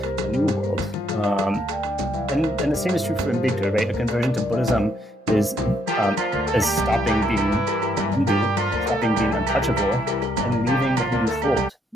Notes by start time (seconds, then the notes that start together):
Already playing: C2 G4 C5
0.03 A#3 A#4, high bongo, high conga, high timbale, maracas
0.18 G4 C5, high bongo, high conga, high timbale, maracas
0.33 G2 G3 G4, high bongo, high conga, maracas
0.48 high bongo, high conga, high timbale, maracas
0.63 A#3 A#4, high bongo, maracas
0.78 G2, high bongo, low bongo, low conga, high timbale, low timbale, maracas
0.94 F3 F4, low conga, maracas
1.09 F3 F4, high bongo, high conga, high timbale, maracas
1.24 D4 D5 F5 A5, high bongo, high conga, high timbale, maracas
1.38 high bongo, high conga, high timbale, maracas
1.54 D2 A#3 A#4, high bongo, maracas
1.69 D5 G5, high bongo, high conga, high timbale, maracas
1.83 D4 D5, high bongo, high conga, high timbale, maracas
1.98 C2, high bongo, low bongo, high conga, low timbale, maracas
2.14 E3 E4 D5 F5, high conga, maracas
2.29 C5 E5, high bongo, high conga, high timbale, maracas
2.44 A#3 A#4, high bongo, high conga, high timbale, maracas
2.58 A#4 D5, high bongo, high conga, high timbale, maracas
2.73 G2 G3 G4 C5 E5, high bongo, high conga, maracas
2.89 C5 E5, high bongo, high conga, high timbale, maracas
3.04 A#3 A#4, high bongo, high conga, maracas
3.18 G2 G4 C5, high bongo, low bongo, high conga, high timbale, low timbale, maracas
3.33 F3 F4, maracas
3.48 F3 F4 G4 A#4, high bongo, high conga, high timbale, maracas
3.63 D4 A4 C5 D5, high bongo, high conga, high timbale, maracas
3.78 high bongo, high conga, high timbale, maracas
3.93 D2 A#3 A#4, high bongo, maracas
4.07 A#4 D5, high bongo, high conga, high timbale, maracas
4.23 D4 D5, high bongo, high conga, high timbale, maracas
4.37 C2 A#4 D5, high bongo, low bongo, high conga, maracas
4.52 E3 E4 C5 E5, high conga, maracas
4.67 C2 C4 E4 G4 A#4 C5 E5, low bongo, high conga, high timbale, maracas
5.27 C2 C4 E4 G4 A#4 C5 E5, low bongo, high conga, high timbale, maracas
5.57 C2 C4 E4 G4 A#4 C5 E5, low bongo, high conga, high timbale, maracas
5.87 F3 G3 F4 G4 F5, cowbell, high conga, low agogo, maracas
6.03 A#3 A#4 D5, high conga, maracas
6.17 D3 F3 F4, cowbell, high conga, low timbale, low agogo, maracas
6.32 D2 D3 A#3 A#4 D5, cowbell, low agogo, maracas
6.47 A3 A4, cowbell, high conga, maracas
6.62 G3 A#3 G4 A#4 D5, high conga, low agogo, maracas
6.77 C2 D3, cowbell, high conga, low timbale, low agogo, maracas
6.92 E3 E4 E5, high conga, maracas
7.07 E3 G3 G4, cowbell, high conga, low agogo, maracas
7.22 E3 G3 E4 G4 A#4, high conga, low agogo, maracas
7.37 G3, cowbell, high conga, low timbale, low agogo, maracas
7.52 G2 E3 E4 E5, cowbell, high conga, maracas
7.67 E3 G3 G4 A#4, cowbell, high conga, low agogo, maracas
7.82 G3 G4 A#4, high conga, low agogo, maracas
7.97 G2 E3, cowbell, high conga, low timbale, low agogo, maracas
8.11 A#3 A#4 D5, cowbell, high conga, maracas
8.27 F3 G3 F4 G4 F5, cowbell, high conga, low agogo, maracas
8.41 A#3 A#4 D5, high conga, maracas
8.57 D3 F3 F4, cowbell, high conga, low timbale, low agogo, maracas
8.71 D2 D3 A#3 A#4 D5, cowbell, low agogo, maracas
8.87 A3 A4, cowbell, high conga, maracas
9.02 G3 A#3 G4 A#4 D5, high conga, low agogo, maracas
9.16 C2 D3, cowbell, high conga, low timbale, low agogo, maracas
9.32 E3 A3 E4 A4 E5, high conga, maracas
9.47 E3 G3 G4, cowbell, high conga, low agogo, maracas
9.61 E3 G3 E4 G4 A#4, high conga, low agogo, maracas
9.76 G3, cowbell, high conga, low timbale, low agogo, maracas
9.91 C2 E3 E4 E5, cowbell, high conga, maracas
10.06 E3 G3 G4 A#4, cowbell, high conga, low agogo, maracas
10.22 G3 G4 A#4, high bongo, high conga, low agogo, maracas
10.36 G1 E3, cowbell, low bongo, high conga, low timbale, low agogo, maracas
10.52 A#3 A#4 D5, cowbell, low bongo, high conga, maracas
10.67 F3 G3 F4 G4 F5, cowbell, low agogo, maracas
10.82 A#3 A#4 D5, high conga, maracas
10.97 D3 F3 F4, cowbell, high conga, low timbale, low agogo, maracas
11.12 D2 D3 A#3 A#4 D5, cowbell, low agogo, maracas
11.27 A3 A4, cowbell, high conga, maracas
11.42 G3 A#3 G4 A#4 D5, high conga, low agogo, maracas
11.56 C2 D3, cowbell, high conga, low timbale, low agogo, maracas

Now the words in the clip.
a new world. Um, and and the same is true for Ambedkar, right? A conversion to Buddhism is um, is stopping being Hindu, stopping being untouchable, and leaving the Hindu fold.